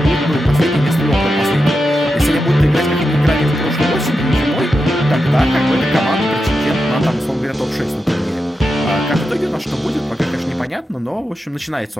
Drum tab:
CC |x-x-x-x-x-x-x-x-|x-x-x-x-x-x-x-x-|x-x-x-x-x-x-x-x-|----------------|
HH |----------------|----------------|----------------|o---o---o---o---|
SD |----o-------o---|----o-------o---|----o-------o---|----o-------o---|
BD |o--o----o-------|o--o----o-------|o--o----o-------|o---------------|

CC |----------------|
HH |o---o---o---o---|
SD |----o-------o---|
BD |o---------------|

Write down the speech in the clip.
будет, ну, или последнее место, или около последнего. Если они будут играть, как они играли в прошлой осенью и зимой, тогда, как бы, эта команда претендент на, там, условно говоря, топ-6 на турнире. А как в итоге у нас что будет, пока, конечно, непонятно, но, в общем, начинается